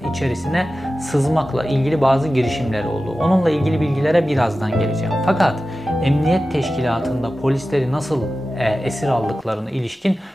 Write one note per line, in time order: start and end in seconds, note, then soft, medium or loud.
0.04 2.40 F1 medium
0.04 2.40 F2 medium
0.04 1.21 F5 medium
0.04 0.46 A#5 medium
0.25 0.85 C3 soft
0.44 1.65 G#3 soft
0.44 0.86 G#5 medium
0.66 1.04 C4 soft
0.84 1.25 C3 medium
0.84 1.26 G5 medium
1.06 1.85 C4 medium
1.24 2.41 C2 medium
1.24 1.45 C3 medium
1.24 1.66 F5 medium
1.47 2.05 C3 medium
1.64 2.43 G#3 medium
1.64 2.06 D#5 medium
1.86 2.25 C4 medium
2.04 2.44 C3 medium
2.04 2.41 F5 medium
2.26 2.45 C4 medium
2.43 4.71 C#2 medium
2.43 3.55 G#4 medium
2.43 3.55 C#5 medium
2.43 2.79 F5 medium
2.65 3.20 G#2 medium
2.81 3.97 C#3 medium
2.81 3.20 G#5 medium
3.03 3.40 F3 medium
3.20 3.59 G#2 medium
3.20 4.32 F5 medium
3.20 4.32 G#5 medium
3.20 4.31 C#6 medium
3.41 4.15 F3 medium
3.60 4.70 G#1 medium
3.60 3.78 G#2 medium
3.79 4.34 G#2 medium
3.98 4.72 C#3 medium
4.17 4.54 F3 medium
4.36 4.73 G#2 medium
4.56 4.74 F3 medium
4.72 7.00 A1 medium
4.72 7.00 A2 medium
4.72 5.86 A4 medium
4.72 5.11 C5 medium
4.72 5.09 E5 loud
4.93 5.50 E3 medium
5.11 6.27 C4 medium
5.11 6.24 C5 medium
5.11 6.24 E5 medium
5.11 5.91 A5 loud
5.32 5.69 E4 medium
5.51 5.88 E3 medium
5.71 6.46 E4 medium
5.87 7.00 E2 medium
5.87 6.07 E3 medium
5.87 6.28 G5 loud
6.09 6.65 E3 medium
6.25 7.02 C4 medium
6.25 6.65 F#5 loud
6.48 6.84 E4 medium
6.63 7.03 E3 medium
6.63 7.04 E5 medium
6.85 7.03 E4 medium
7.01 8.20 C2 medium
7.01 8.20 C3 medium
7.01 9.00 G4 medium
7.01 8.19 C5 medium
7.01 8.62 D#5 medium
7.23 7.60 G3 medium
7.42 7.79 D#4 medium
7.62 7.99 G3 soft
7.81 8.62 D#4 soft
8.01 8.40 G3 soft
8.21 9.41 C2 medium
8.21 9.41 C3 medium
8.21 8.60 C5 medium
8.42 8.83 G3 soft
8.63 9.04 D#4 medium
8.63 8.83 D#5 medium
8.85 9.24 G3 medium
8.85 9.01 F5 medium
9.02 9.41 D#4 medium
9.02 9.24 G#4 medium
9.02 9.23 F5 medium
9.02 9.22 G5 medium
9.24 9.41 G3 medium
9.24 9.41 A#4 medium
9.24 9.41 G5 medium